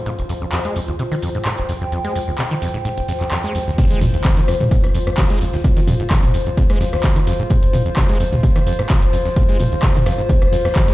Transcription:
Already playing: ambient pad F4 C5 F5
0.06 acid bass G#2, closed hi-hat
0.19 acid bass F1, closed hi-hat
0.29 acid bass F2, closed hi-hat, open hi-hat
0.42 acid bass F2
0.52 acid bass F2, clap, closed hi-hat
0.59 ambient pad G5
0.65 acid bass G#3, snare, closed hi-hat
0.76 acid bass F2, closed hi-hat, open hi-hat
0.88 acid bass D#2, closed hi-hat
0.99 acid bass C3, closed hi-hat, open hi-hat
1.11 acid bass D#3, open hi-hat
1.22 acid bass F2, closed hi-hat, open hi-hat
1.35 acid bass G#2, closed hi-hat
1.45 acid bass G#2, clap, closed hi-hat
1.58 acid bass F1, snare, closed hi-hat
1.69 acid bass F2, closed hi-hat, open hi-hat
1.81 acid bass F2, snare
1.92 acid bass F2, closed hi-hat
2.05 acid bass G#3, snare, closed hi-hat
2.15 acid bass F2, closed hi-hat, open hi-hat
2.28 acid bass D#2
2.38 acid bass C3, clap, closed hi-hat
2.51 acid bass D#3, open hi-hat
2.62 acid bass F2, snare, closed hi-hat, open hi-hat
2.74 acid bass G#2, closed hi-hat
2.85 acid bass G#2, closed hi-hat
2.98 acid bass F1, closed hi-hat
3.08 acid bass F2, snare, closed hi-hat, open hi-hat
3.20 acid bass F2, snare, clap, closed hi-hat
3.31 acid bass F2, clap, closed hi-hat
3.44 acid bass G#3, snare, closed hi-hat
3.55 acid bass F2, snare, closed hi-hat, open hi-hat
3.67 acid bass D#2
3.78 acid bass F2, kick, closed hi-hat, crash, impact
3.91 acid bass G#3, closed hi-hat
4.01 acid bass F2, closed hi-hat, mid tom, open hi-hat
4.11 acid bass D#2, ambient pad F5, closed hi-hat
4.24 acid bass C3, kick, snare, clap, closed hi-hat
4.37 acid bass D#3, snare, closed hi-hat
4.48 acid bass F2, cross-stick, closed hi-hat, open hi-hat
4.60 acid bass G#2, closed hi-hat, mid tom
4.71 acid bass G#2, kick, closed hi-hat, open hi-hat
4.84 acid bass F1, cross-stick, open hi-hat
4.95 acid bass F2, closed hi-hat, open hi-hat
5.07 acid bass F2, cross-stick, closed hi-hat
5.17 acid bass F2, kick, snare, clap, closed hi-hat
5.30 acid bass G#3, snare, closed hi-hat
5.41 acid bass F2, closed hi-hat, open hi-hat
5.53 acid bass D#2, snare
5.64 acid bass C3, kick, closed hi-hat
5.77 acid bass D#3, snare, closed hi-hat
5.88 acid bass F2, closed hi-hat, mid tom, open hi-hat
6.00 acid bass G#2, closed hi-hat
6.10 acid bass G#2, kick, snare, clap, closed hi-hat
6.23 acid bass F1, mid tom, open hi-hat
6.34 acid bass F2, closed hi-hat, open hi-hat
6.46 acid bass F2, closed hi-hat
6.57 acid bass F2, kick, closed hi-hat
6.70 acid bass G#3, cross-stick, closed hi-hat
6.81 acid bass F2, snare, closed hi-hat, open hi-hat
6.93 acid bass D#2, cross-stick, snare, closed hi-hat
7.03 acid bass C3, kick, snare, clap, closed hi-hat
7.16 acid bass D#3, snare, closed hi-hat
7.27 acid bass F2, snare, closed hi-hat, open hi-hat
7.39 acid bass G#2, closed hi-hat
7.50 acid bass G#2, kick, closed hi-hat
7.63 acid bass F1, closed hi-hat
7.73 acid bass F2, closed hi-hat, mid tom, open hi-hat
7.86 acid bass F2, closed hi-hat
7.96 acid bass F2, kick, snare, clap, closed hi-hat
8.09 acid bass G#3, snare, closed hi-hat
8.20 acid bass F2, closed hi-hat, open hi-hat
8.32 acid bass D#2, closed hi-hat, mid tom
8.43 acid bass C3, kick, closed hi-hat, open hi-hat
8.56 acid bass D#3, cross-stick, open hi-hat
8.67 acid bass F2, closed hi-hat, open hi-hat
8.79 acid bass G#2, cross-stick, closed hi-hat
8.90 acid bass G#2, kick, snare, clap, closed hi-hat
9.02 acid bass F1, snare, closed hi-hat
9.13 acid bass F2, closed hi-hat, open hi-hat
9.25 acid bass F2, snare
9.36 acid bass F2, kick, closed hi-hat
9.49 acid bass G#3, snare, closed hi-hat
9.60 acid bass F2, closed hi-hat, mid tom, open hi-hat
9.72 acid bass D#2, closed hi-hat
9.83 acid bass C3, kick, snare, clap, closed hi-hat
9.95 acid bass D#3, mid tom, open hi-hat
10.06 acid bass F2, cross-stick, snare, closed hi-hat, open hi-hat
10.18 acid bass G#2, closed hi-hat
10.29 acid bass G#2, kick, closed hi-hat
10.42 acid bass F1, cross-stick, closed hi-hat
10.53 acid bass F2, snare, closed hi-hat, open hi-hat
10.65 acid bass F2, cross-stick, snare, closed hi-hat
10.76 acid bass F2, kick, snare, clap, closed hi-hat
10.88 acid bass G#3, snare, closed hi-hat

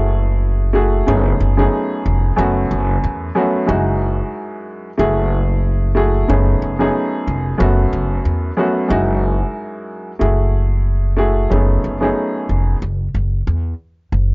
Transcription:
Already playing: upright bass F#1, upright piano A3 E4 F#4 G#4
0.73 upright piano A3 E4 F#4 G#4
1.06 upright bass F#1, upright piano F#2 A3 B3 C#4 D#4 G#4
1.40 upright bass F#1
1.57 upright piano F#2 A3 B3 C#4 D#4 G#4
2.06 upright bass F1
2.36 upright bass F#1, upright piano F#2 A3 B3 C#4 F#4
2.71 upright bass F#1
3.04 upright bass E2
3.35 upright piano F#2 A3 B3 C#4 F#4
3.66 upright bass F#1, upright piano F#2 G#3 D#4 E4 F#4
4.98 upright bass F#1, upright piano A3 E4 F#4 G#4
5.95 upright piano A3 E4 F#4 G#4
6.28 upright bass F#1, upright piano F#2 A3 B3 C#4 D#4 G#4
6.62 upright bass F#1
6.79 upright piano F#2 A3 B3 C#4 D#4 G#4
7.27 upright bass F1
7.58 upright bass F#1, upright piano F#2 A3 B3 C#4 F#4
7.93 upright bass F#1
8.25 upright bass E2
8.57 upright piano F#2 A3 B3 C#4 F#4
8.88 upright bass F#1, upright piano F#2 G#3 D#4 E4 F#4
10.19 upright bass F#1, upright piano A3 E4 F#4 G#4
11.17 upright piano A3 E4 F#4 G#4
11.50 upright bass F#1, upright piano F#2 A3 B3 C#4 D#4 G#4
11.84 upright bass F#1
12.01 upright piano F#2 A3 B3 C#4 D#4 G#4
12.49 upright bass F1
12.82 upright bass F#1
13.14 upright bass F#1
13.47 upright bass E2
14.12 upright bass F#1

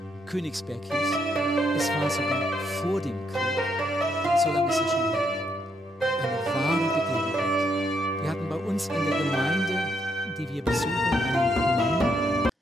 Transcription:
0.01 viola da gamba G2
0.91 lute D4, hurdy-gurdy D5
1.12 lute E4, hurdy-gurdy E5
1.36 lute D4, hurdy-gurdy D5
1.57 hurdy-gurdy C5
1.80 lute A#3, hurdy-gurdy A#4
2.01 lute D4, hurdy-gurdy D5
2.10 lute D4
2.18 lute D4
2.31 hurdy-gurdy E5
2.41 hurdy-gurdy D5
2.52 hurdy-gurdy C5
2.62 hurdy-gurdy D5
3.35 lute C4, hurdy-gurdy C5
3.57 lute A#3, hurdy-gurdy A#4
3.79 lute D4, hurdy-gurdy D5
4.01 lute E4, hurdy-gurdy E5
4.24 lute F4, hurdy-gurdy F5
4.46 lute F4, hurdy-gurdy F5
4.69 lute E4, hurdy-gurdy E5
4.91 lute E4, hurdy-gurdy E5
5.13 lute D4, hurdy-gurdy D5
5.33 viola da gamba G2
6.01 lute C4, hurdy-gurdy C5
6.18 hurdy-gurdy C5
6.23 lute A#3, hurdy-gurdy A#4
6.46 lute D4, hurdy-gurdy D5
6.69 lute E4, hurdy-gurdy E5
6.90 lute E4, hurdy-gurdy E5
7.14 lute E4
7.34 lute D4
7.38 hurdy-gurdy D5
8.90 lute D4, hurdy-gurdy D5
9.11 lute E4, hurdy-gurdy E5
9.26 lute A4
9.33 lute G4, hurdy-gurdy G5
10.67 viola da gamba G2, lute A#4, hurdy-gurdy A#5, frame drum
10.73 hurdy-gurdy A5
10.81 lute A#4, hurdy-gurdy A#5
10.90 frame drum
11.12 hurdy-gurdy G5, frame drum
11.34 lute F4, hurdy-gurdy F5, frame drum
11.56 lute F4, frame drum
11.78 lute E4, hurdy-gurdy E5, frame drum
12.00 lute D4, hurdy-gurdy D5, frame drum
12.23 frame drum
12.45 hurdy-gurdy C5, frame drum

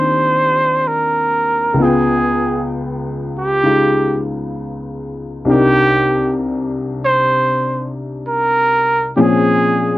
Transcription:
Already playing: upright piano D#2 D#3 C4 D4 F4 G4, trumpet C5
0.87 trumpet A#4
1.74 upright piano C#2 C#3
1.80 upright piano B3 F4, trumpet G#4
1.85 upright piano G5
3.38 trumpet G4
3.63 upright piano C#3 G#3 D#4 F4
5.45 upright piano C2 C3 D4 D#4
5.50 trumpet G4, upright piano A#4
7.04 trumpet C5
8.28 trumpet A#4
9.16 upright piano A#2 F3 C4 C#4 G#4, trumpet G4
9.21 trumpet G#4

